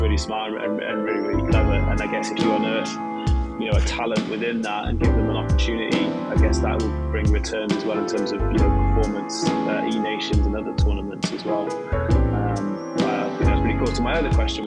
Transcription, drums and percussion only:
1.52 kick loud
1.52 closed hi-hat medium
1.98 shaker soft
2.40 snare loud
2.40 closed hi-hat medium
2.86 shaker soft
3.27 kick medium
3.27 closed hi-hat medium
3.72 kick medium
3.72 shaker soft
4.16 snare loud
4.16 closed hi-hat medium
4.64 shaker soft
5.04 kick loud
5.04 closed hi-hat medium
5.50 kick medium
5.50 shaker soft
5.92 snare loud
5.92 closed hi-hat medium
6.36 kick medium
6.36 shaker soft
6.80 closed hi-hat medium
7.25 kick medium
7.25 shaker soft
7.69 snare loud
7.69 closed hi-hat medium
8.17 shaker soft
8.57 kick medium
8.57 closed hi-hat medium
9.03 shaker soft
9.46 snare loud
9.46 closed hi-hat medium
9.91 shaker soft
10.33 kick medium
10.33 closed hi-hat medium
10.78 kick medium
10.78 shaker soft
11.23 snare loud
11.23 closed hi-hat medium
11.70 shaker soft
12.10 kick loud
12.10 closed hi-hat medium
12.56 shaker soft
12.98 snare loud
12.98 closed hi-hat medium
13.43 kick medium
13.43 shaker soft
13.86 closed hi-hat medium
14.14 snare soft
14.31 kick medium
14.31 closed hi-hat soft
14.31 shaker soft

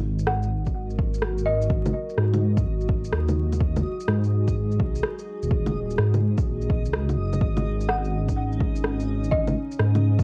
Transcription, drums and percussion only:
0.19 shaker medium
0.27 cross-stick loud
0.43 shaker soft
0.66 kick medium
0.66 shaker medium
0.90 shaker soft
0.99 kick medium
1.14 shaker medium
1.22 cross-stick loud
1.38 shaker soft
1.62 shaker medium
1.70 kick loud
1.86 low bongo medium
1.86 shaker soft
2.09 shaker medium
2.18 cross-stick loud
2.34 low bongo medium
2.34 shaker soft
2.57 kick loud
2.57 shaker medium
2.81 shaker soft
2.89 kick loud
3.04 shaker medium
3.13 cross-stick loud
3.29 low bongo medium
3.29 shaker soft
3.52 low bongo soft
3.52 shaker medium
3.60 kick loud
3.76 low bongo medium
3.76 shaker soft
4.00 shaker medium
4.08 cross-stick loud
4.24 shaker soft
4.48 kick medium
4.48 shaker medium
4.71 shaker soft
4.80 kick loud
4.95 shaker medium
5.03 cross-stick loud
5.19 shaker soft
5.43 shaker medium
5.51 kick loud
5.66 low bongo medium
5.66 shaker soft
5.90 shaker medium
5.98 cross-stick loud
6.14 low bongo medium
6.14 shaker soft
6.38 kick loud
6.38 shaker medium
6.62 shaker soft
6.70 kick loud
6.85 shaker medium
6.94 cross-stick loud
7.09 low bongo soft
7.09 shaker soft
7.33 low bongo soft
7.33 shaker medium
7.41 kick loud
7.57 low bongo medium
7.57 shaker soft
7.81 shaker soft
7.89 cross-stick loud
8.05 shaker soft
8.28 kick medium
8.28 shaker soft
8.52 shaker soft
8.60 kick loud
8.76 shaker soft
8.84 cross-stick loud
9.00 shaker soft
9.24 shaker medium
9.32 kick loud
9.47 low bongo medium
9.47 shaker soft
9.71 shaker soft
9.79 cross-stick loud
9.95 low bongo medium
9.95 shaker soft
10.19 kick loud
10.19 shaker soft

